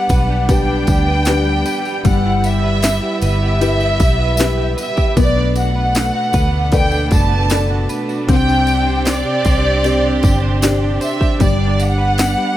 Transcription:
Already playing: clean electric guitar G3 B3 D4 G4 B4, felt piano G3, string section G3 B3 D4, violin section F#5
0.09 fingered electric bass B1, clean electric guitar B4, kick, ride, tambourine
0.30 clean electric guitar G4
0.49 clean electric guitar G3, felt piano D4 G4 B4, violin section G5, kick, ride, tambourine
0.69 clean electric guitar D4
0.87 fingered electric bass D2, clean electric guitar G4, kick, ride, tambourine
0.91 violin section G5
1.08 clean electric guitar B4
1.25 clean electric guitar B3, felt piano D4 G4 B4, snare, ride, tambourine
1.47 clean electric guitar G4
1.66 clean electric guitar B4, ride, tambourine
1.85 clean electric guitar G4, tambourine
2.05 fingered electric bass G1, felt piano G3, clean electric guitar G3, string section B3 E4, violin section F#5, kick, ride, tambourine
2.25 clean electric guitar E4
2.44 clean electric guitar G4, violin section E5, ride, tambourine
2.64 clean electric guitar B4
2.83 clean electric guitar E4, snare, ride, tambourine
3.03 clean electric guitar G4
3.21 fingered electric bass G1, clean electric guitar B4, violin section E5, ride, tambourine
3.42 clean electric guitar G4
3.61 clean electric guitar G3, felt piano E4 G4 B4, ride, tambourine
3.80 clean electric guitar E4, tambourine
4.00 fingered electric bass B1, clean electric guitar G4, kick, ride, tambourine
4.19 clean electric guitar B4
4.37 felt piano E4 G4 B4, clean electric guitar E4, snare, ride, tambourine
4.58 clean electric guitar G4
4.77 clean electric guitar B4, ride, tambourine
4.81 violin section E5
4.96 clean electric guitar G4, kick, tambourine
5.15 fingered electric bass B1, clean electric guitar B2, string section A3 B3 D4, felt piano B3, kick, ride, tambourine
5.21 violin section D5
5.36 clean electric guitar D4
5.56 clean electric guitar F#4, violin section F#5, ride, tambourine
5.76 clean electric guitar B4
5.95 clean electric guitar A3, snare, ride, tambourine
6.15 clean electric guitar F#4
6.33 fingered electric bass D2, clean electric guitar B4, kick, ride, tambourine
6.72 clean electric guitar B2, felt piano A4 B4 D5, violin section G5, kick, ride, tambourine
6.92 clean electric guitar D4, tambourine
7.11 fingered electric bass F#1, clean electric guitar F#4, violin section A5, kick, ride, tambourine
7.31 clean electric guitar B4
7.50 clean electric guitar A3, felt piano A4 B4 D5, snare, ride, tambourine
7.70 clean electric guitar F#4
7.89 clean electric guitar B4, ride, tambourine
8.09 clean electric guitar F#4, tambourine
8.29 fingered electric bass C2, string section C3 C4 G4, clean electric guitar C4, felt piano C4, violin section G5, kick, ride, tambourine
8.48 clean electric guitar D4, tambourine
8.67 clean electric guitar G4, ride, tambourine
8.87 clean electric guitar C5
9.05 clean electric guitar D4, violin section D5, snare, ride, tambourine
9.25 clean electric guitar G4
9.45 fingered electric bass C2, clean electric guitar C5, kick, ride, tambourine
9.65 clean electric guitar G4
9.84 clean electric guitar C4, felt piano G4 C5 D5, ride, tambourine
10.04 clean electric guitar D4
10.23 fingered electric bass G1, clean electric guitar G4, kick, ride, tambourine
10.42 clean electric guitar C5
10.62 clean electric guitar D4, felt piano G4 C5 D5, snare, ride, tambourine
10.81 clean electric guitar G4
11.01 clean electric guitar C5, violin section E5, ride, tambourine
11.20 clean electric guitar G4, kick, tambourine
11.39 fingered electric bass G1, clean electric guitar G3, string section G3 B3, felt piano G3, kick, ride, tambourine
11.43 violin section D5
11.58 clean electric guitar D4
11.78 clean electric guitar G4, violin section F#5, ride, tambourine
11.98 clean electric guitar B4
12.18 clean electric guitar B3, snare, ride, tambourine
12.37 clean electric guitar G4

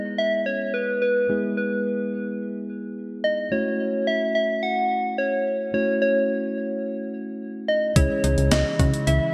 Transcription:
Already playing: tine electric piano G#3 B3 E4 G#4, soft synth lead D#5
0.18 soft synth lead E5
0.46 soft synth lead C#5
0.74 soft synth lead B4
1.02 soft synth lead B4
1.29 tine electric piano G#3 B3 E4 G#4
1.57 soft synth lead B4
3.24 soft synth lead D#5
3.52 tine electric piano A3 C#4 E4 F#4, soft synth lead C#5
4.07 soft synth lead E5
4.35 soft synth lead E5
4.63 soft synth lead F#5
5.18 soft synth lead C#5
5.74 tine electric piano A3 C#4 E4 F#4, soft synth lead C#5
6.02 soft synth lead C#5
7.68 soft synth lead D#5
7.96 fm bass C#2, analog synth pad C#3 E3 G#3 E4, tine electric piano G#3 C#4 E4 G#4, synth arpeggio sound E4, soft synth lead C#5, kick, closed hi-hat
8.24 fm bass C#2, synth arpeggio sound D#4, closed hi-hat
8.38 fm bass C#2, closed hi-hat
8.51 fm bass C#2, synth arpeggio sound E4, soft synth lead D#5, snare, closed hi-hat
8.79 fm bass C#3, synth arpeggio sound F#4, kick, closed hi-hat
8.94 closed hi-hat
9.07 fm bass C#2, synth arpeggio sound E4, soft synth lead E5, closed hi-hat

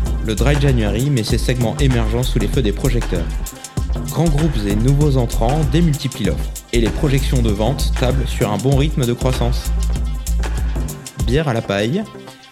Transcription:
Already playing: sub bass A1
0.06 kick, closed hi-hat, low conga, cabasa
0.25 cabasa
0.37 sub bass A1, closed hi-hat, cabasa
0.55 clap, closed hi-hat, cabasa
0.68 kick, closed hi-hat, cabasa
0.86 sub bass A1, low conga, cabasa
0.99 closed hi-hat, cabasa
1.17 closed hi-hat, cabasa
1.30 sub bass E1, kick, closed hi-hat, cabasa
1.49 cabasa
1.61 closed hi-hat, low conga, cabasa
1.79 sub bass A1, closed hi-hat, cabasa
1.91 kick, clap, closed hi-hat, cabasa
2.10 cabasa
2.23 sub bass E1, closed hi-hat, cabasa
2.41 closed hi-hat, low conga, cabasa
2.53 kick, closed hi-hat, cabasa
2.72 cabasa
2.84 sub bass E1, closed hi-hat, cabasa
3.02 clap, closed hi-hat, cabasa
3.15 kick, closed hi-hat, low conga, cabasa
3.33 sub bass E1, cabasa
3.46 closed hi-hat, cabasa
3.64 closed hi-hat, cabasa
3.77 sub bass B1, kick, closed hi-hat, cabasa
3.95 low conga, cabasa
4.08 closed hi-hat, cabasa
4.26 sub bass E1, closed hi-hat, cabasa
4.39 kick, clap, closed hi-hat, cabasa
4.58 cabasa
4.70 sub bass E1, closed hi-hat, low conga, cabasa
4.88 closed hi-hat, cabasa
5.01 kick, closed hi-hat, cabasa
5.20 cabasa
5.32 sub bass E1, closed hi-hat, cabasa
5.50 clap, closed hi-hat, low conga, cabasa
5.63 kick, closed hi-hat, cabasa
5.81 sub bass E1, cabasa
5.94 closed hi-hat, cabasa
6.12 closed hi-hat, cabasa
6.25 sub bass B1, kick, closed hi-hat, low conga, cabasa
6.43 cabasa
6.56 closed hi-hat, cabasa
6.74 sub bass E1, closed hi-hat, cabasa
6.87 kick, clap, closed hi-hat, cabasa
7.05 low conga, cabasa
7.17 sub bass A1, closed hi-hat, cabasa
7.36 closed hi-hat, cabasa
7.48 kick, closed hi-hat, cabasa
7.66 low conga, cabasa
7.79 sub bass A1, closed hi-hat, cabasa
7.97 clap, closed hi-hat, cabasa
8.10 kick, closed hi-hat, cabasa
8.28 sub bass A1, cabasa
8.41 closed hi-hat, low conga, cabasa
8.59 closed hi-hat, cabasa
8.72 sub bass E1, kick, closed hi-hat, cabasa
8.91 cabasa
9.03 closed hi-hat, cabasa
9.21 sub bass A1, closed hi-hat, low conga, cabasa
9.34 kick, clap, closed hi-hat, cabasa
9.53 cabasa
9.65 sub bass A1, closed hi-hat, cabasa
9.83 closed hi-hat, cabasa
9.96 kick, closed hi-hat, low conga, cabasa
10.14 cabasa
10.27 sub bass A1, closed hi-hat, cabasa
10.44 clap, closed hi-hat, cabasa
10.57 kick, closed hi-hat, cabasa
10.76 sub bass A1, low conga, cabasa
10.88 closed hi-hat, cabasa
11.07 closed hi-hat, cabasa
11.19 sub bass E1, kick, closed hi-hat, cabasa

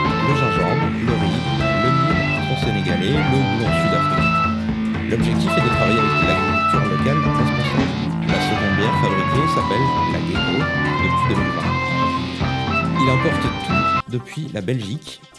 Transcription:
0.04 fingered electric bass A1, distorted electric guitar A2 E3 A3, lead electric guitar A4, kick, floor tom
0.19 lead electric guitar C5
0.31 lead electric guitar A4, floor tom
0.56 kick
0.81 distorted electric guitar A2 E3 A3, floor tom
1.08 fingered electric bass A1, lead electric guitar G5, kick
1.21 floor tom
1.35 lead electric guitar G5
1.45 fingered electric bass C#2
1.59 lead electric guitar E5, kick, floor tom
1.84 fingered electric bass A1
2.09 fingered electric bass G1, distorted electric guitar G2 D3 G3, kick, floor tom
2.37 lead electric guitar G5, floor tom
2.62 kick
2.87 distorted electric guitar G2 D3 G3, floor tom
3.14 fingered electric bass G2, lead electric guitar G5, kick
3.27 floor tom
3.66 fingered electric bass E2, lead electric guitar E5, kick, floor tom
3.90 fingered electric bass G1
4.16 fingered electric bass A1, distorted electric guitar A2 E3 A3, lead electric guitar E5, kick, floor tom
4.44 floor tom
4.69 kick
4.93 distorted electric guitar A2 E3 A3, floor tom
5.20 fingered electric bass A1, kick
5.32 floor tom
5.48 lead electric guitar E5
5.59 fingered electric bass C#2, lead electric guitar A4
5.71 lead electric guitar E5, kick, floor tom
5.87 lead electric guitar E5
5.96 fingered electric bass D2, distorted electric guitar D3 A3 D4, lead electric guitar A4
6.12 lead electric guitar E5
6.22 fingered electric bass F#2, lead electric guitar E5, kick, floor tom
6.37 lead electric guitar A4
6.48 lead electric guitar E5, floor tom
6.73 distorted electric guitar D3 A3 D4, lead electric guitar D5, kick, mid tom
6.99 floor tom
7.25 fingered electric bass D3, kick
7.39 floor tom
7.51 fingered electric bass C#2
7.77 fingered electric bass B1, kick, snare, floor tom
8.04 fingered electric bass A1
8.28 fingered electric bass G1, distorted electric guitar G2 D3 G3, lead electric guitar F#5, kick, floor tom, crash
8.54 distorted electric guitar D3 G3, lead electric guitar D5, floor tom
8.68 fingered electric bass F#1
8.79 distorted electric guitar G2 D3 G3, lead electric guitar B4
8.93 fingered electric bass G1, floor tom
9.05 distorted electric guitar D3 G3
9.09 lead electric guitar C#5
9.19 fingered electric bass F#1, floor tom
9.31 fingered electric bass E1, distorted electric guitar E2 B2 E3, kick
9.35 lead electric guitar C#5
9.57 fingered electric bass E1, distorted electric guitar B2 E3, lead electric guitar B4, floor tom
9.83 fingered electric bass E1, distorted electric guitar E2 B2 E3
9.96 floor tom
10.09 fingered electric bass E1
10.34 fingered electric bass F1, distorted electric guitar F2 C3 F3, lead electric guitar F5, kick, floor tom
10.60 distorted electric guitar C3 F3, lead electric guitar D5, floor tom
10.74 fingered electric bass D2
10.85 distorted electric guitar F2 C3 F3, lead electric guitar C5
10.99 fingered electric bass F1, floor tom
11.12 distorted electric guitar C3 F3
11.25 fingered electric bass C2, lead electric guitar B4, floor tom
11.36 lead electric guitar D5, kick
11.62 fingered electric bass F1, distorted electric guitar F3, lead electric guitar C5, floor tom
11.66 distorted electric guitar C3
11.89 fingered electric bass F1, distorted electric guitar F2 C3 F3
12.02 floor tom
12.15 fingered electric bass B1
12.40 fingered electric bass C2, distorted electric guitar C3 G3 C4, kick, floor tom
12.44 lead electric guitar G5
12.67 distorted electric guitar G3 C4, lead electric guitar E5, floor tom
12.79 fingered electric bass A1
12.92 distorted electric guitar C3 G3 C4, lead electric guitar C5
13.05 fingered electric bass C2, floor tom
13.18 distorted electric guitar G3 C4, lead electric guitar D5
13.31 fingered electric bass G2, floor tom
13.44 lead electric guitar G5, kick
13.69 fingered electric bass C2, distorted electric guitar G3 C4, lead electric guitar E5, floor tom
13.95 fingered electric bass C2, distorted electric guitar C3 G3, lead electric guitar C5

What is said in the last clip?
Le gingembre, le riz, le mil sont sénégalais, le houblon sud-africain. L'objectif est de travailler avec l'agriculture locale responsable. La seconde bière fabriquée s'appelle la Gecko depuis 2020. Il importe tout depuis la Belgique,